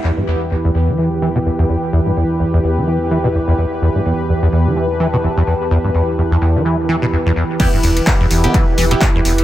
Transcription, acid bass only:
X:1
M:4/4
L:1/16
Q:"Swing 16ths" 1/4=127
K:Em
V:1 name="Acid bass" clef=bass
E,, G,, E,, z E,, E,, E,, E, E, z E, B,, E,, E,, E,, z | E,, G,, E,, z E,, E,, E,, E, E, z E, B,, E,, E,, E,, z | E,, G,, E,, z E,, E,, E,, E, E, z E, B,, E,, E,, E,, z | E,, G,, E,, z E,, E,, E,, E, E, z E, B,, E,, E,, E,, z |
E,, G,, E,, z E,, E,, E,, E, E, z E, B,, E,, E,, E,, z |]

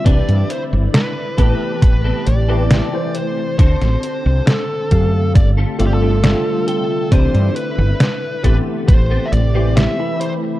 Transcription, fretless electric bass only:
X:1
M:4/4
L:1/16
Q:1/4=68
K:C
V:1 name="Fretless electric bass" clef=bass
C,, G,, z G,,, z2 A,,, z A,,, z A,,,2 z4 | D,, A,,, z C,, z2 ^F,,2 G,,, z G,,,2 z4 | C,, G,, z G,,, z2 A,,, z A,,, z A,,,2 z4 |]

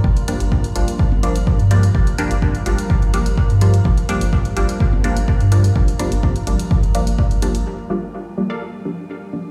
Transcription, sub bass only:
X:1
M:4/4
L:1/16
Q:1/4=126
K:Gm
V:1 name="Sub bass" clef=bass
G,,, z2 G,,,3 G,,, z2 G,,,3 z G,,3 | G,,, z2 G,,,3 G,,, z2 G,,,3 z G,,3 | G,,, z2 G,,,3 G,,, z2 G,,,3 z G,,3 | G,,, z2 G,,,3 G,,, z2 G,,,3 z G,,,3 |
z16 |]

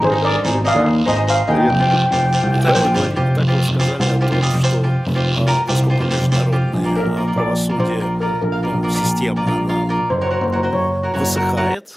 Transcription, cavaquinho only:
X:1
M:4/4
L:1/16
Q:1/4=143
K:Fdor
V:1 name="Cavaquinho"
z [EAc] [EAe] z [EAc] z [EAe]2 z2 [EAc] [EAc] [EAc] z [EAc]2 | z [FGc] [FGc] z [FGc] z [FGc]2 z2 [FGc] [FGc] [FGc] z [FGc]2 | z [FGc]2 z [FGc] z [FGc] z [FGc] [FGc] [FGe] z [FGc] z [FGc]2 | z [FGc]2 z [FGB] z [FGc] z [FGc] [FGc] [FGc] z [FGc] z [FGc]2 |
[K:Bb] z [FBd] [FBd] z [FBd] [FBd]2 z2 [FBd] [FBd] z [FBd] z [FBd]2 | z [FBf] [FBd] z [FBd] [FBd]2 z2 [FBd] [FBd] z [FBf] z [FBd]2 | z [_GB_d] [GBd] z [GBd] [GBc]2 z2 [GBd] [GBd] z [GBd] z [GBd]2 |]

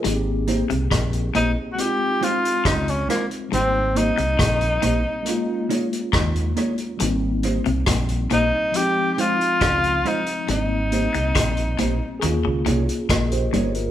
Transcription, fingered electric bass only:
X:1
M:4/4
L:1/16
Q:1/4=69
K:Ab
V:1 name="Fingered electric bass" clef=bass
A,,,3 C,, B,,,2 B,,, z4 z D,,2 z2 | A,,,3 C,, B,,,2 B,,, z4 z E,,2 z2 | A,,,3 C,, B,,,2 B,,, z4 z D,,2 z2 | A,,,3 C,, B,,,2 B,,, z E,, D,, C,, z B,,,2 G,,,2 |]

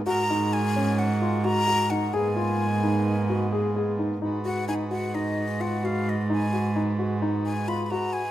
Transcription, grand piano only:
X:1
M:9/8
L:1/8
Q:3/8=87
K:G#dor
V:1 name="Grand piano"
F D2 C2 E F F D | G E2 D2 F G G D | D F D F D2 E F2 | D F D F D2 E F2 |]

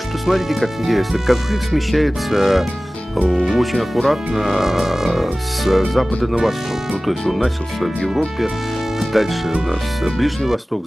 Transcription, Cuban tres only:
X:1
M:4/4
L:1/8
Q:1/4=114
K:A
V:1 name="Cuban tres"
z C2 F2 D A2 | D G2 A2 D2 E- | E C2 F2 D A2 | D G2 A2 D2 E- |
E C2 F2 D A2 |]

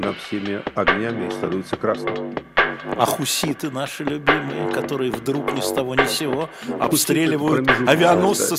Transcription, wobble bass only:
X:1
M:4/4
L:1/16
Q:"Swing 16ths" 1/4=141
K:Gm
V:1 name="Wobble bass" clef=bass
G,,, z6 z G,,,8- | G,,,8 G,,,3 B,,,2 z3 | G,,, z6 z G,,,8- | G,,,8 G,,,3 z3 F,,,2 |
G,,, z6 z G,,,8 |]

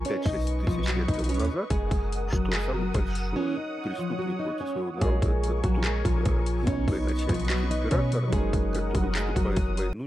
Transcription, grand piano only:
X:1
M:4/4
L:1/8
Q:1/4=145
K:Bbphr
V:1 name="Grand piano"
z8 | z8 | z8 | [B,FAd]8 |
[=B,,=B,^D^c]8 | [G,DEB]8 |]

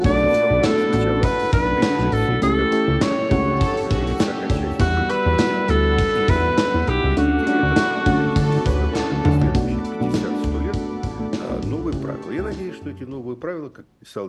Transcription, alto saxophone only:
X:1
M:4/4
L:1/8
Q:"Swing 16ths" 1/4=101
K:Bm
V:1 name="Alto saxophone"
d2 A2 B B2 A | A2 c4 z2 | F B2 A2 B2 G | F6 z2 |
z8 | z8 |]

